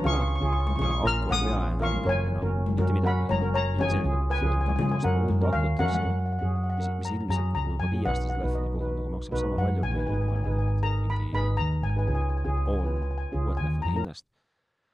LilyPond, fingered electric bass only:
\new Staff \with { instrumentName = "Fingered electric bass" } { \clef bass \time 4/4 \key fis \major \tempo 4 = 119 cis,8. cis,8. b,,8 ais,,8 ais,,4. | fis,,8. fis,,8. fis,4 fis,,4. | cis,8. cis,8. cis8 fis,8 fis,8 dis,8 eis,8 | fis,8. fis,4.~ fis,16 fis,8 cis,8 fis,8 |
b,,8. b,,4.~ b,,16 b,,8 fis,8 ais,,8 | gis,,8. gis,,4.~ gis,,16 gis,,8 dis,8 gis,,8 | cis,8. cis,4.~ cis,16 cis,8 dis,8 eis,8 | }